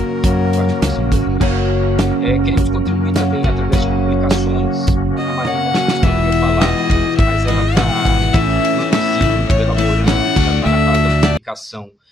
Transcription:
Already playing: F#2 C#3 F#3 A#3 C#4 F#4 A#4
0.00 F#3
0.24 F#2 C#3 F#3 A#3 C#4 F#4, kick, closed hi-hat
0.53 closed hi-hat
0.68 snare
0.82 C#2 F#3 A#3 C#4 F#4, snare, closed hi-hat
0.97 A#1
1.11 G#1 F#3 A#3 C#4 F#4, kick, closed hi-hat
1.27 F#1
1.40 F#1 F#2 C#3 F#3 A#3 C#4 F#4 A#4, kick, crash
1.98 F#3 A#3 C#4 F#4, snare, closed hi-hat
2.28 F#1
2.57 F#1, kick, closed hi-hat
2.85 F#2 F#3 A#3 C#4 F#4
3.14 F#3 A#3 C#4 F#4, snare, closed hi-hat
3.44 F#1 F#2 C#3 F#3 A#3 C#4 F#4, kick
3.72 F#1 F#2 C#3 F#3 A#3 C#4 F#4, kick, closed hi-hat
4.29 F#3 A#3 C#4 F#4, snare, closed hi-hat
4.87 F#1, kick, closed hi-hat
5.18 F#3 A#3 C#4 F#4 D#5
5.45 F#3 A#3 C#4 F#4 F#5, high tom
5.74 F#2 C#3 F#3 A#3 C#4 F#4, snare
5.88 snare
6.03 E1 E2 B2 E3 G#3 B3 E5, kick, ride
6.07 E4
6.32 ride
6.48 E3 G#3 B3 E4
6.61 E2 B2 E3 G#3 B3 E4 D#5, snare, ride
6.90 E1 E3 G#3 B3 E4, kick, ride
7.06 muted clean electric guitar stroke
7.17 G#1 E5, kick, ride
7.46 E3 G#3 B3 E4 D#5, ride
7.64 muted clean electric guitar stroke
7.75 E2 B2 E3 G#3 B3 E4 F#5, snare, ride
8.05 G#1 E3 G#3 B3 E4, kick, ride
8.20 E3 G#3 B3 E4, snare
8.34 A1 A2 E3 A3 C#4 E4 E5, kick, ride
8.65 ride
8.77 A3 C#4 E4, snare
8.92 A2 E3 A3 C#4 E4 E5, snare, ride
9.20 A1 E3 A3 C#4 E4, kick, ride
9.35 muted clean electric guitar stroke
9.49 A1 C#5, kick, ride
9.76 E3 A3 C#4 E5, ride
9.80 E4
9.91 muted clean electric guitar stroke
10.05 A2 E3 A3 C#4 E4 F#5, snare, ride
10.34 D2 D3 A3 D4 F#4, kick, crash
10.49 A3 D4 F#4
10.63 D2 D3 A3 D4 F#4 E5
10.94 ride
11.06 A3 D4 F#4, snare
11.22 D3 A3 D4 F#4 D5, snare, ride

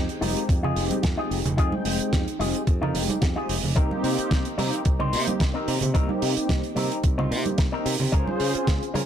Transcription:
0.09 closed hi-hat
0.21 F1 G#3 C4 D#4 F4 G4 A#4, open hi-hat, high conga
0.37 closed hi-hat
0.49 F2, kick, closed hi-hat
0.63 D#4 F4 G#4, low conga
0.76 F1 G#3 C4 D#4 G4, open hi-hat
0.91 muted fingered electric bass stroke, closed hi-hat, high conga
1.03 F2, muted clean electric guitar stroke, kick, snare, closed hi-hat
1.17 G#3 C4 D#4 F4 G4 G#4
1.31 F1, open hi-hat
1.45 F1, closed hi-hat, low conga
1.57 F2 G#3 C4 D#4 F4 G#4 G5, kick, closed hi-hat
1.72 high conga
1.85 F1, muted clean electric guitar stroke, open hi-hat
1.99 G#3 C4 D#4 G4, muted fingered electric bass stroke, closed hi-hat
2.13 F2, kick, snare, closed hi-hat
2.28 closed hi-hat
2.39 F1 G#3 C4 D#4 F4 G4 G#4, open hi-hat, high conga
2.55 closed hi-hat
2.67 F2, kick, closed hi-hat
2.81 D#4 F4 A#4, low conga
2.94 F1 G#3 C4 D#4 G4, open hi-hat
3.09 muted fingered electric bass stroke, closed hi-hat, high conga
3.21 F2, muted clean electric guitar stroke, kick, snare, closed hi-hat
3.36 G#3 C4 D#4 F4 G4 G#4
3.49 F1, open hi-hat
3.64 F1, open hi-hat, low conga
3.75 C2 A#3 C4 D#4 G4 A#4, kick, closed hi-hat
3.91 high conga
4.03 C3, muted clean electric guitar stroke, open hi-hat
4.18 A#3 C4 D#4 G4, muted fingered electric bass stroke, closed hi-hat
4.31 C2, kick, snare, closed hi-hat
4.45 closed hi-hat
4.58 C3 A#3 C4 D#4 G4 A#4, open hi-hat, high conga
4.73 closed hi-hat
4.85 C2, kick, closed hi-hat
4.99 C4 D#4 C5, low conga
5.12 C3 A#3 C4 D#4 G4, open hi-hat
5.27 muted fingered electric bass stroke, closed hi-hat, high conga
5.39 C2, muted clean electric guitar stroke, kick, snare, closed hi-hat
5.54 A#3 C4 D#4 G4 A#4
5.68 C3, open hi-hat
5.81 C3, closed hi-hat, low conga
5.94 C2 A#3 C4 D#4 G4 A#4, kick, closed hi-hat
6.09 high conga
6.21 C3, muted clean electric guitar stroke, open hi-hat
6.36 A#3 C4 D#4 G4, muted fingered electric bass stroke, closed hi-hat
6.49 C2, kick, snare, closed hi-hat
6.64 closed hi-hat
6.76 C3 A#3 C4 D#4 G4 A#4, open hi-hat, high conga
6.92 closed hi-hat
7.04 C2, kick, closed hi-hat
7.18 C4 D#4 F4, low conga
7.30 C3 A#3 C4 D#4 G4, open hi-hat
7.46 muted fingered electric bass stroke, closed hi-hat, high conga
7.57 C2, muted clean electric guitar stroke, kick, snare, closed hi-hat
7.72 A#3 C4 D#4 G4 A#4
7.86 C3, open hi-hat
8.00 C3, open hi-hat, low conga
8.12 C#2 C#4 F4 G#4 A#4 C5, kick, closed hi-hat
8.27 high conga
8.39 C#3, muted clean electric guitar stroke, open hi-hat
8.54 C4 C#4 F4 G#4, muted fingered electric bass stroke, closed hi-hat
8.67 C#2, kick, snare, closed hi-hat
8.83 closed hi-hat
8.94 C#3 C4 C#4 F4 G#4 A#4, open hi-hat, high conga

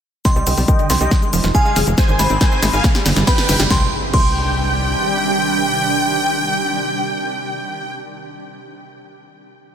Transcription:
0.25 C3 D#5 G5 C6, kick, snare, closed hi-hat, riser, shaker
0.36 C2 G3, shaker
0.47 C2 D3, open hi-hat, shaker
0.57 C2 G3, open hi-hat, shaker
0.68 D#3 D#5 G5, kick, closed hi-hat, shaker
0.79 D3, closed hi-hat, shaker
0.90 C2 C3 C6, snare, open hi-hat, shaker
1.01 C2 G3 D#5 G5, closed hi-hat, shaker
1.11 D#3 G#3 D#4 G#4, kick, snare, closed hi-hat, shaker
1.22 G#3, closed hi-hat, shaker
1.33 F1 F3, open hi-hat, shaker
1.44 F1 D#3, snare, closed hi-hat, shaker
1.55 C3 G#4 F5 G#5, kick, closed hi-hat, shaker
1.65 G#3, shaker
1.76 F1 D#3, snare, open hi-hat, shaker
1.87 F1 G#3, closed hi-hat, shaker
1.98 C3 G#3 C5 G#5, kick, snare, closed hi-hat, shaker
2.09 G#1 D#3, shaker
2.19 G#1 C3 B5, snare, open hi-hat, shaker
2.30 G#1 C4, closed hi-hat, shaker
2.41 D#3 C5 G#5, kick, snare, closed hi-hat, shaker
2.52 C4, closed hi-hat, shaker
2.63 G#1 G#3, snare, open hi-hat, shaker
2.73 G#1 D#3 F5 G#5, closed hi-hat, shaker
2.84 C3, kick, snare, closed hi-hat, shaker
2.95 G3, snare, closed hi-hat, shaker
3.06 G1 D3, snare, open hi-hat, shaker
3.16 G1 G3, snare, closed hi-hat, shaker
3.27 F3 B4 G5 B5, kick, snare, closed hi-hat, shaker
3.38 D3, snare, shaker
3.49 G1 C3, snare, open hi-hat, shaker
3.60 G1 G3, snare, shaker
3.70 C2 C3 D#3 G3 D4 G4 G5 C6, kick, snare, impact
4.14 C2 C3 G5 C6, kick, crash

